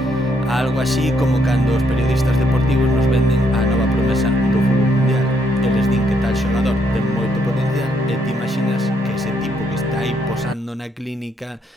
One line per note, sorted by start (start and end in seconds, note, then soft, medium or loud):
0.00 7.00 C2 medium
0.00 7.00 C3 medium
0.00 10.54 C3 medium
0.00 10.54 D#3 medium
0.00 10.54 G3 medium
0.00 7.03 D4 medium
0.00 7.03 D5 medium
7.02 10.54 C2 medium
7.02 10.54 C3 medium
7.02 10.54 G4 medium
7.02 10.54 G5 medium